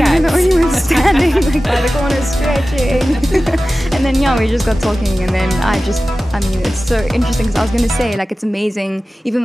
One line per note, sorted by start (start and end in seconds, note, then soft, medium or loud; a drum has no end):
0.00 8.18 E3 medium
0.00 8.18 B3 medium
0.06 0.16 E1 medium
0.06 0.15 B2 loud
0.06 open hi-hat loud
0.06 ride medium
0.17 0.28 E1 medium
0.17 0.21 E2 medium
0.17 closed hi-hat medium
0.28 0.38 E2 medium
0.28 kick loud
0.28 snare loud
0.28 closed hi-hat medium
0.28 ride medium
0.40 0.46 G3 loud
0.40 closed hi-hat medium
0.51 0.62 E1 loud
0.51 0.57 E2 medium
0.51 open hi-hat loud
0.51 ride medium
0.62 0.74 E1 medium
0.62 0.69 E2 medium
0.62 0.74 E3 loud
0.62 0.74 B3 loud
0.62 0.74 E4 loud
0.62 closed hi-hat medium
0.74 0.87 E2 medium
0.74 kick loud
0.74 closed hi-hat medium
0.74 ride medium
0.85 0.91 E3 loud
0.85 closed hi-hat medium
0.96 1.07 E1 medium
0.96 1.09 D2 loud
0.96 kick medium
0.96 open hi-hat loud
0.96 ride medium
1.08 1.19 E1 medium
1.08 1.12 E2 medium
1.08 snare soft
1.08 closed hi-hat medium
1.19 1.29 G2 medium
1.19 kick loud
1.19 snare loud
1.19 closed hi-hat medium
1.19 ride medium
1.31 1.40 E2 medium
1.31 closed hi-hat medium
1.42 1.53 E1 loud
1.42 1.48 E3 loud
1.42 open hi-hat loud
1.42 ride medium
1.53 1.64 E1 medium
1.53 1.60 E2 medium
1.53 closed hi-hat medium
1.65 1.78 E2 medium
1.65 kick loud
1.65 closed hi-hat medium
1.65 ride medium
1.76 1.82 E3 loud
1.76 2.41 E3 loud
1.76 2.41 B3 loud
1.76 2.41 E4 loud
1.76 closed hi-hat medium
1.87 1.98 E1 loud
1.87 1.97 B2 medium
1.87 open hi-hat loud
1.87 ride medium
1.99 2.10 E1 medium
1.99 2.02 E2 medium
1.99 closed hi-hat medium
2.10 2.20 E2 medium
2.10 kick loud
2.10 snare loud
2.10 closed hi-hat medium
2.10 ride medium
2.21 2.28 G3 loud
2.21 closed hi-hat medium
2.33 2.44 E1 medium
2.33 2.39 E2 medium
2.33 open hi-hat loud
2.33 ride medium
2.44 2.55 E1 medium
2.44 2.50 E2 medium
2.44 2.51 E3 medium
2.44 2.51 B3 medium
2.44 2.51 E4 medium
2.44 closed hi-hat medium
2.56 2.68 E2 medium
2.56 kick loud
2.56 closed hi-hat medium
2.56 ride medium
2.67 2.73 E3 loud
2.67 closed hi-hat medium
2.78 2.89 E1 medium
2.78 2.85 F#2 loud
2.78 open hi-hat loud
2.78 ride medium
2.90 3.01 E1 medium
2.90 2.96 E2 loud
2.90 closed hi-hat medium
3.01 3.10 E2 medium
3.01 kick loud
3.01 snare loud
3.01 closed hi-hat medium
3.01 ride medium
3.12 3.19 G3 loud
3.12 closed hi-hat medium
3.24 3.34 E1 loud
3.24 3.30 E2 medium
3.24 open hi-hat loud
3.24 ride medium
3.35 3.46 E1 medium
3.35 3.41 E2 medium
3.35 closed hi-hat medium
3.46 3.59 E2 medium
3.46 kick loud
3.46 closed hi-hat medium
3.46 ride medium
3.58 3.64 E3 loud
3.58 3.65 E3 loud
3.58 3.65 B3 medium
3.58 3.65 E4 loud
3.58 open hi-hat medium
3.69 3.80 E1 medium
3.69 3.79 B2 loud
3.69 open hi-hat loud
3.69 ride medium
3.80 3.92 E1 medium
3.80 3.84 E2 medium
3.80 closed hi-hat medium
3.92 4.01 E2 medium
3.92 kick loud
3.92 snare loud
3.92 closed hi-hat medium
3.92 ride medium
4.03 4.10 G3 loud
4.03 closed hi-hat medium
4.15 4.25 E1 loud
4.15 4.21 E2 medium
4.15 open hi-hat loud
4.15 ride medium
4.26 4.37 E1 medium
4.26 4.32 E2 medium
4.26 4.38 E3 loud
4.26 4.38 B3 medium
4.26 4.38 E4 loud
4.26 closed hi-hat medium
4.37 4.50 E2 medium
4.37 kick loud
4.37 closed hi-hat medium
4.37 ride medium
4.49 4.55 E3 loud
4.49 closed hi-hat medium
4.60 4.71 E1 medium
4.60 4.66 F#2 loud
4.60 kick medium
4.60 open hi-hat loud
4.60 ride medium
4.71 4.83 E1 medium
4.71 4.78 E2 loud
4.71 closed hi-hat medium
4.83 4.92 E2 medium
4.83 kick loud
4.83 snare loud
4.83 closed hi-hat medium
4.83 ride medium
4.94 5.00 G3 loud
4.94 closed hi-hat medium
5.06 5.16 E1 loud
5.06 5.12 E2 medium
5.06 open hi-hat loud
5.06 ride medium
5.17 5.28 E1 medium
5.17 5.23 E2 medium
5.17 closed hi-hat medium
5.28 5.41 E2 medium
5.28 kick loud
5.28 closed hi-hat medium
5.28 ride medium
5.40 6.05 E3 loud
5.40 5.46 E3 loud
5.40 6.05 B3 medium
5.40 6.05 E4 loud
5.40 closed hi-hat medium
5.51 5.62 E1 medium
5.51 5.60 B2 loud
5.51 open hi-hat loud
5.51 ride medium
5.62 5.73 E1 medium
5.62 5.66 E2 medium
5.62 closed hi-hat medium
5.74 5.83 E2 medium
5.74 kick loud
5.74 snare loud
5.74 closed hi-hat medium
5.74 ride medium
5.85 5.91 G3 loud
5.85 closed hi-hat medium
5.96 6.07 E1 loud
5.96 6.03 E2 medium
5.96 open hi-hat loud
5.96 ride medium
6.08 6.19 E1 medium
6.08 6.14 E2 medium
6.08 6.15 E3 medium
6.08 6.15 B3 medium
6.08 6.15 E4 medium
6.08 closed hi-hat medium
6.19 6.32 E2 medium
6.19 kick loud
6.19 closed hi-hat medium
6.19 ride medium
6.30 6.37 E3 loud
6.30 closed hi-hat medium
6.42 6.53 E1 medium
6.42 6.48 F#2 loud
6.42 open hi-hat loud
6.42 ride medium
6.53 6.64 E1 medium
6.53 6.60 E2 loud
6.53 closed hi-hat medium
6.65 6.74 E2 medium
6.65 kick loud
6.65 snare loud
6.65 closed hi-hat medium
6.65 ride medium
6.76 6.82 G3 loud
6.76 closed hi-hat medium
6.87 6.98 E1 loud
6.87 6.94 E2 medium
6.87 open hi-hat loud
6.87 ride medium
6.99 7.10 E1 medium
6.99 7.05 E2 medium
6.99 closed hi-hat medium
7.10 7.23 E2 medium
7.10 kick loud
7.10 closed hi-hat medium
7.10 ride medium
7.21 7.28 E3 loud
7.21 7.29 E3 loud
7.21 7.29 B3 medium
7.21 7.29 E4 loud
7.21 open hi-hat medium
7.33 7.44 E1 medium
7.33 7.42 B2 loud
7.33 open hi-hat loud
7.33 ride medium
7.44 7.55 E1 medium
7.44 7.48 E2 medium
7.44 closed hi-hat medium
7.56 7.65 E2 medium
7.56 kick loud
7.56 snare loud
7.56 closed hi-hat medium
7.56 ride medium
7.67 7.73 G3 loud
7.67 closed hi-hat medium
7.78 7.89 E1 loud
7.78 7.85 E2 medium
7.78 open hi-hat loud
7.78 ride medium
7.90 8.01 E1 medium
7.90 7.96 E2 medium
7.90 8.01 E3 loud
7.90 8.01 B3 medium
7.90 8.01 E4 loud
7.90 closed hi-hat medium
8.01 8.14 E2 medium
8.01 closed hi-hat medium
8.01 ride medium
8.12 8.18 E3 loud
8.12 closed hi-hat medium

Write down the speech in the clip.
and we're the only ones standing like by the corner stretching and then yeah we just got talking and then i just I mean, it's so interesting because I was going to say, like, it's amazing, even